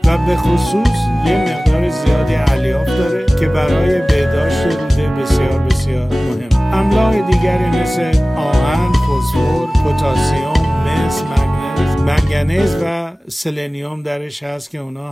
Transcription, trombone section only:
X:1
M:4/4
L:1/16
Q:1/4=74
K:Bmix
V:1 name="Trombone section"
[F,B,D]3 [F,A,C] [D,F,B,]4 [F,B,D]6 z2 | [F,A,C]3 [E,G,B,] [C,F,A,]4 [F,A,C]6 z2 | [F,B,D]3 [F,A,C] [D,F,B,]4 [F,B,D]6 z2 | [F,A,D]3 [F,A,C] [C,F,A,]4 [F,A,C]6 z2 |]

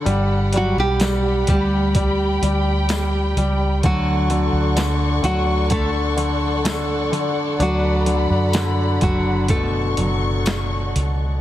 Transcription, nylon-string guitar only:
X:1
M:4/4
L:1/16
Q:1/4=64
K:D
V:1 name="Nylon-string guitar"
z2 [F,F] [G,G]3 [G,G]6 z4 | [F,F]4 z2 [F,F]2 [A,A]6 z2 | [F,F]6 [F,F]2 [A,A]6 z2 |]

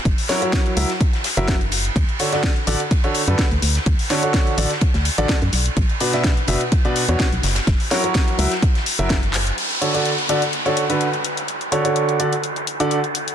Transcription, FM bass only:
X:1
M:4/4
L:1/16
Q:"Swing 16ths" 1/4=126
K:D
V:1 name="FM bass" clef=bass
F,,, z4 z C,, z4 F,,,4 z | D,, z4 z A,,, z4 F,, z D,, D,, z | D,, z4 z A,,, z2 D,, z A,,, z F,, B,,, z | B,,, z4 z F,,, z4 E,, z B,,, F,,, z |
F,,, z4 z C,, z4 F,,,4 z | z16 | z16 |]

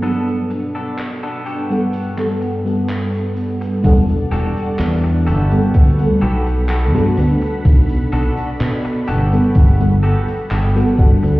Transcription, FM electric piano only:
X:1
M:4/4
L:1/16
Q:1/4=63
K:G
V:1 name="FM electric piano"
[F,B,DA] z6 [G,B,Af]2 [G,B,Af]2 [G,B,Af]4- [G,B,Af] | [G,DAf]6 z [G,B,Af]2 [G,B,Af]2 z2 [G,B,FA] [B,DA]2- | [B,DA]6 z [G,B,Af]2 [G,B,Af]2 z2 [G,B,FA] [G,DAf]2 |]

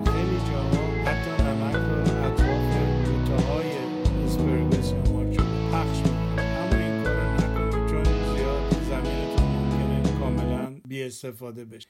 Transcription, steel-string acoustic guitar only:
X:1
M:4/4
L:1/8
Q:1/4=90
K:Alyd
V:1 name="Steel-string acoustic guitar"
[A,CFA] [CFA] [A,CFA] [CFA] [A,CFA] [CFA] [A,CFA] [F,B,DB] | [B,,D,F,B,DB] [F,B,DB] [B,,D,F,B,DB] [F,B,DB] [F,B,DB] [F,B,DB] [B,,D,F,B,DB] [F,B,DB] | [A,,E,A,CEA] [A,CEA] [A,,E,A,CEA] [A,CEA] [A,CEA] [A,CEA] [A,,E,A,CEA] [A,CE] | [G,,E,G,B,EG] [G,B,EG] [G,,E,G,B,EG] [G,B,EG] [G,B,EG] [G,B,EG] [G,,E,G,B,EG] [G,B,EG] |]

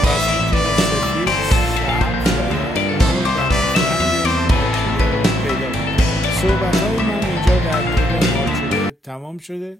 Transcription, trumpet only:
X:1
M:6/8
L:1/8
Q:3/8=81
K:Ador
V:1 name="Trumpet"
e2 d3 c | A2 z4 | A c d e2 c | A3 z3 |
z6 | z6 |]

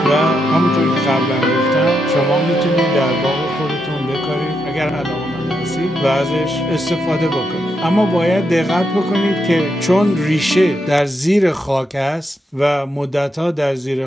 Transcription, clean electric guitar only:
X:1
M:4/4
L:1/8
Q:1/4=66
K:Clyd
V:1 name="Clean electric guitar"
C2 D C D2 E F | G F2 G F E2 E | F E2 F E D2 D |]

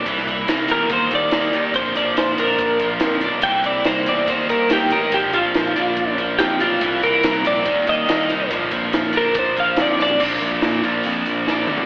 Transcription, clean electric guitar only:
X:1
M:4/4
L:1/8
Q:1/4=142
K:Bb
V:1 name="Clean electric guitar"
z3 B c d3 | c d c B4 z | g d c d c B G B | G F4 z G F- |
F B2 d2 e3 | z3 B c f d d | z8 |]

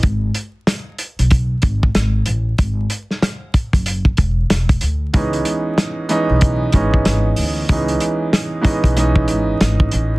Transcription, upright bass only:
X:1
M:4/4
L:1/16
Q:"Swing 16ths" 1/4=94
K:C#m
V:1 name="Upright bass" clef=bass
G,,,2 z4 z B,,,3 G,,,2 G,,,2 A,,,2 | G,,,2 z4 z F,,,3 E,,,2 E,,,2 =D,,2 | C,,2 z4 z B,,,3 G,,,2 G,,,2 =D,,2 | C,,2 z4 z B,,,3 G,,,2 G,,,2 A,,,2 |]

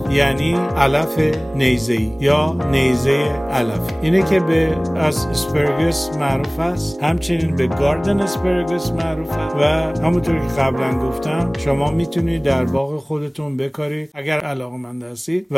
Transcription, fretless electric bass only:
X:1
M:4/4
L:1/16
Q:"Swing 16ths" 1/4=94
K:Bbm
V:1 name="Fretless electric bass" clef=bass
B,,, z F,,, z4 B,,, z2 A,,, z3 F,,2- | F,,2 F,,, z4 B,,, z2 E,, z2 F,,3 | B,,, z F,,, z4 B,,, z2 A,,, z3 F,,2- | F,,2 F,,, z4 B,,, z2 A,,, z3 B,,, B,,, |
B,,, z F,,, z4 B,,, z2 A,,, z3 F,,2 |]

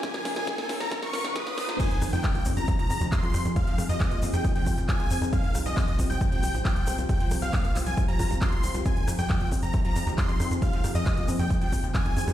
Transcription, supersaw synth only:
X:1
M:4/4
L:1/16
Q:1/4=136
K:Fm
V:1 name="Supersaw synth"
a2 z a3 z b z d'2 z e'3 z | a2 z g3 z b z b2 z c'3 z | f2 z e3 z g z g2 z a3 z | f2 z e3 z g z g2 z g3 z |
g2 z f3 z a z b2 z c'3 z | a2 z g3 z b z b2 z c'3 z | f2 z e3 z g z g2 z a3 z |]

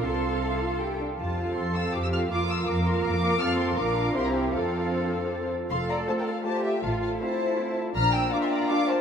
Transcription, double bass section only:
X:1
M:3/4
L:1/8
Q:1/4=160
K:F
V:1 name="Double bass section" clef=bass
C,,4- C,, z | F,,2 F,,2 F,,2 | F,,2 F,,2 F,,2 | F,,2 B,,,2 C,,2 |
F,,4- F,, z | F,,,2 z4 | A,,,2 z4 | B,,,2 z4 |]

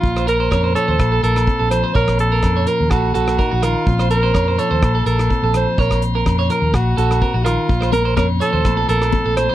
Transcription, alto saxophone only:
X:1
M:4/4
L:1/8
Q:"Swing 16ths" 1/4=125
K:Bbm
V:1 name="Alto saxophone"
F B2 =A2 A2 c | B =A2 B G G2 F- | F B2 =A2 A2 c | B z2 B G G2 F- |
F B B =A2 A2 c |]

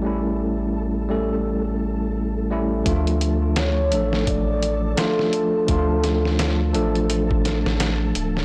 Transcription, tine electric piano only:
X:1
M:4/4
L:1/8
Q:"Swing 16ths" 1/4=85
K:Dm
V:1 name="Tine electric piano"
[G,A,^CE]3 [G,A,CA] z3 [G,A,CE] | [F,A,DF]3 [F,A,DA]3 [F,A,DF]2 | [F,A,DF]3 [F,A,DA] z4 |]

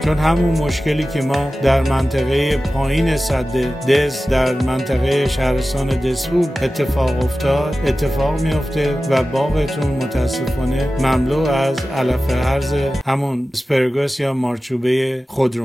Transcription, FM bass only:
X:1
M:4/4
L:1/16
Q:"Swing 16ths" 1/4=92
K:F#dor
V:1 name="FM bass" clef=bass
F,,,6 E,,, z3 C,,4 z F,,, | F,,,6 E,,, z3 F,,, z3 C,, z | F,,,6 E,,, z3 C,,4 z F,,, | F,,,6 E,,, z3 F,,, z3 C,, z |
F,,,6 E,,, z3 C,,4 z F,,, |]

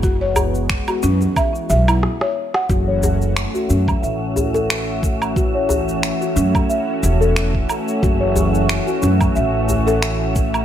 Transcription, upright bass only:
X:1
M:4/4
L:1/8
Q:"Swing 16ths" 1/4=90
K:F#m
V:1 name="Upright bass" clef=bass
F,,,2 z F,, z B,,, z2 | F,,,2 z F,, A,,,4- | A,,,2 z F,, z E,,,2 z | F,,,2 z F,, A,,,4 |]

